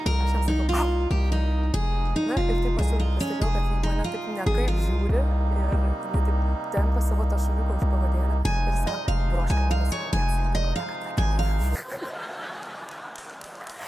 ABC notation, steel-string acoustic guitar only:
X:1
M:4/4
L:1/8
Q:1/4=143
K:Fm
V:1 name="Steel-string acoustic guitar"
B2 E F2 G E2 | A2 E F2 A F D | A2 E F2 A F2 | z8 |
z8 | a2 e f2 a f d | a2 e f2 a f2 |]